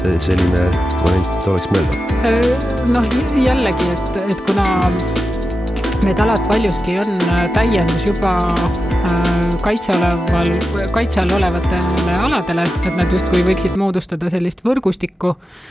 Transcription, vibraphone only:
Already playing: G4 A4
0.39 A4
0.73 A5
1.58 A4
1.92 A3
2.09 A4
2.26 G4
2.43 A4
3.12 A4
3.46 A5
4.31 A4
4.65 A3
4.82 A4
4.99 B4
5.16 A4
5.84 A4
6.18 A5
7.04 A4
7.38 A3
7.55 A4
7.72 B4
7.89 A4
8.57 A4
8.91 A5
9.76 A5
9.93 E5
10.10 C5
10.27 A4
10.44 B4
11.29 A4
11.64 A5
12.49 A4
12.83 A3
13.00 A4
13.17 B4
13.34 A4

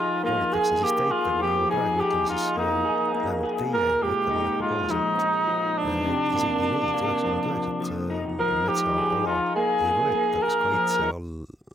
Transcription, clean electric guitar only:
Already playing: F3 D#4 G#4
0.23 A#3
0.52 G#4
0.81 A#3
1.11 G#4
1.40 F3
1.69 D#4
1.98 G#4
2.27 D#4
2.56 A#3
2.85 G#4
3.14 A#3
3.43 G#4
3.73 A#2
4.02 G#3
4.30 D#4
4.60 G#3
4.89 F3
5.18 D#4
5.48 F3
6.06 C3
6.35 A#3
6.93 A#3
7.23 F3
7.80 F3
8.10 D#4
8.39 F3
8.69 D#4
8.98 G#4
9.27 D#4
9.56 A#3
9.86 G#4
10.14 A#3
10.44 G#4
10.72 F3
11.02 D#4

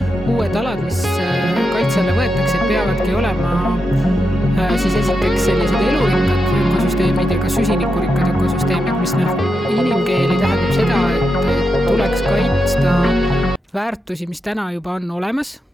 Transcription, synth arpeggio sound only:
0.00 F#2
0.26 C#3
0.39 F#2
0.52 F3
0.78 C#3
0.91 F#2
1.04 F#2
1.30 C#3
1.44 F3
1.57 A#3
1.83 C#3
1.96 F#3
2.09 F#2
2.35 C#3
2.48 F3
2.61 A#3
2.87 C#3
3.00 F#3
3.13 F#2
3.39 C#3
3.52 F3
3.65 A#3
3.91 C#3
4.04 F#3
4.17 F#2
4.43 C#3
4.56 F3
4.69 A#3
4.96 C#3
5.09 F#3
5.22 F#2
5.48 C#3
5.61 F3
5.74 A#3
6.00 C#3
6.13 F#3
6.26 F#2
6.52 C#3
6.65 F3
6.78 A#3
7.04 C#3
7.17 F#3
7.30 F#2
7.57 C#3
7.70 F3
7.83 A#3
8.09 C#3
8.22 F#3
8.35 F#2
8.61 C#3
8.74 F3
8.87 A#3
9.13 C#3
9.26 F#3
9.39 F#2
9.65 C#3
9.78 F3
9.91 A#3
10.17 C#3
10.30 F#3
10.43 F#2
10.69 C#3
10.82 F3
10.95 A#3
11.21 C#3
11.34 F#3
11.48 F#2
11.74 C#3
11.87 F3
12.00 A#3
12.26 C#3
12.39 F#3
12.52 F#2
12.78 C#3
12.91 F3
13.04 A#3
13.30 C#3
13.43 F#3

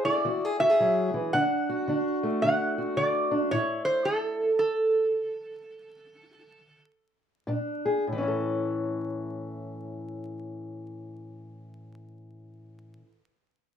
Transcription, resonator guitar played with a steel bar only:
0.05 D5
0.60 E5
1.33 F#5
2.42 F#5
2.97 D5
3.51 C#5
3.85 C5
4.05 A4
4.59 A4

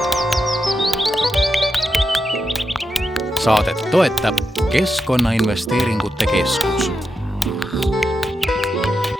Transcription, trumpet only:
Already playing: F#4
0.64 B3
1.03 D4
1.20 D4
1.31 G4
1.59 G4
1.76 G4
2.79 G3
2.87 A3
3.25 C#4
3.42 D4
3.55 F#4
3.70 C#4
3.78 G3 A3
3.97 C4
4.54 C4
4.65 F#4
5.67 D4
6.22 D#4
6.50 D4
6.63 A#3
7.92 C4
8.47 E4
8.75 E4
8.87 E4

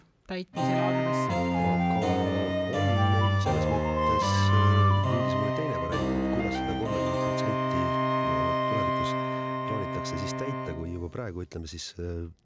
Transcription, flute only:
0.57 G5
0.82 G#5
0.94 A#5
1.05 C6
1.30 A#5
1.55 G#5
1.78 G5
2.02 F#5
2.25 D5
2.49 D#5
2.73 F5
2.97 G5
3.21 B5
3.45 G5
3.71 G#5
3.84 A#5
3.96 C6
4.22 B5
4.49 C6
4.76 D6
4.90 B5
5.04 C6
5.12 D6
5.20 C6
6.86 C6

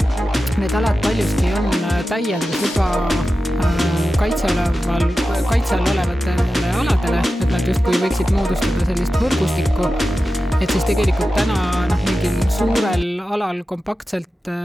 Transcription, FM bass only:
0.35 B1
0.86 G#1
1.04 G#1
3.10 F#1
3.62 D#1
3.79 D#2
4.48 F#1
5.86 C#2
6.38 A#1
6.55 A#1
7.42 B1
8.62 F#1
9.14 D#1
9.31 D#2
10.00 F#1
11.38 B1
11.90 G#1
12.07 G#1

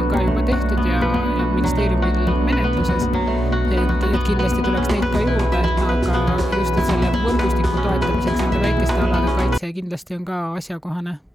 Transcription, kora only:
Already playing: F#3 A3 B3 F#4 B4
0.14 F#3
0.27 A3
0.52 F#4
0.77 B3
1.02 B4
1.14 B3
1.39 F#4
1.64 F#3
1.77 A3
2.02 F#4
2.27 B3
2.52 B4
2.64 B3
2.89 F#4
3.14 F#3
3.27 A3
3.52 F#4
3.77 B3
3.89 F#4
4.02 F#4
4.14 B3
4.39 B3
4.64 B3
4.77 C#4
5.02 B4
5.27 E4
5.52 E5
5.64 E4
5.89 B4
6.14 B3
6.27 C#4
6.52 B4
6.77 E4
7.02 E5
7.14 E4
7.39 B4
7.64 B3
7.77 C#4
8.02 B4
8.27 E4
8.52 E5
8.64 E4
8.89 B4
9.14 B3
9.27 C#4
9.52 B4

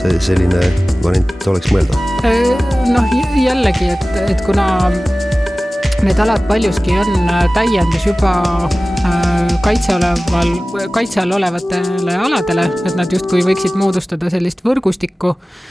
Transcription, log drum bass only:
0.10 B1
0.36 B1
0.89 B1
1.81 A1
1.93 G1
2.19 C2
2.59 B1
2.97 C2
3.23 B1
3.64 B1
3.76 C2
4.01 B1
4.28 C2
4.54 C2
5.06 C2
5.99 B1
6.10 A1
6.36 B1
6.77 A1
7.15 B1
7.41 A1
7.81 A1
7.93 B1
8.19 A1
8.45 B1
8.71 B1
9.23 B1
9.64 A1
9.75 G1
10.02 B1
10.28 B1
10.42 A1

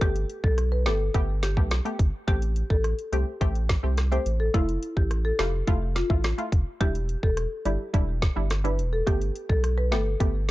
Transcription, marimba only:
0.01 G4
0.44 A4
0.72 B4
0.86 A4
1.43 G4
2.28 G4
2.70 A4
3.13 G4
4.12 C5
4.40 A4
4.54 E4
4.97 G4
5.25 A4
5.39 G4
5.96 F4
6.81 G4
7.23 A4
7.66 G4
8.65 B4
8.93 A4
9.07 G4
9.49 A4
9.78 B4
9.92 A4

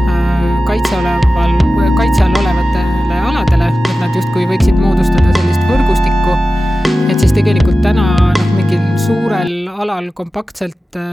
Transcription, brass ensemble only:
Already playing: C#3 C5 G#5 A#5
4.60 F4 D#5 F#5 A5
6.85 D#4 C5 G#5
7.61 C#3 A#4 F5

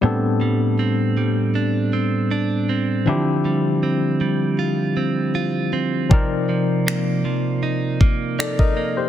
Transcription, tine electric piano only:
0.01 G3 B3 C4 D4 A4
3.05 E3 C4 D4 E4 G4
3.12 F3
6.09 F3 C4 D#4 D5
6.13 A#4
8.39 A4 D5
8.59 A#4 D#5
8.97 G4 C5

